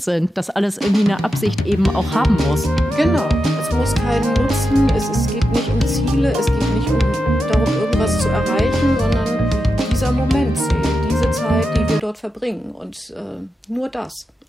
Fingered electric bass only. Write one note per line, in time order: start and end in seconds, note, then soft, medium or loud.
1.85 2.06 D#2 medium
2.25 2.35 D#2 medium
2.38 2.59 D2 medium
2.64 2.85 D#2 medium
3.04 3.15 F2 medium
3.31 3.41 D#2 medium
3.44 3.54 D#3 medium
3.70 3.81 D#2 medium
3.83 3.94 G1 medium
3.96 4.17 G#1 loud
4.36 4.46 G#1 medium
4.49 4.70 G1 medium
4.75 4.96 G#1 medium
5.15 5.25 C2 medium
5.42 5.52 A#1 medium
5.68 5.78 G#1 medium
5.81 5.92 C2 medium
5.94 6.05 B1 medium
6.08 6.29 C2 loud
6.47 6.58 C2 medium
6.60 6.81 A#1 medium
6.87 7.08 C2 medium
7.26 7.37 D2 medium
7.53 7.64 C2 medium
7.67 7.77 C3 medium
7.93 8.03 F1 medium
8.06 8.16 E1 medium
8.19 8.40 F1 loud
8.59 8.69 F1 medium
8.73 8.93 F1 medium
8.99 9.20 G1 medium
9.39 9.49 A#1 loud
9.64 9.75 G#1 medium
9.91 10.01 G1 medium
10.05 10.15 C#2 medium
10.18 10.28 D2 medium
10.31 10.51 D#2 loud
10.70 10.81 D#2 medium
10.84 11.04 D2 medium
11.10 11.31 D#2 medium
11.50 11.60 F2 medium
11.75 11.86 D#2 medium
11.89 11.99 D#3 medium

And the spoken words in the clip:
sind, dass alles irgendwie eine Absicht eben auch haben muss. Genau, es muss keinen Nutzen, es, es geht nicht um Ziele, es geht nicht um darum, irgendwas zu erreichen, sondern dieser Moment zählt, diese Zeit, die wir dort verbringen und äh, nur das.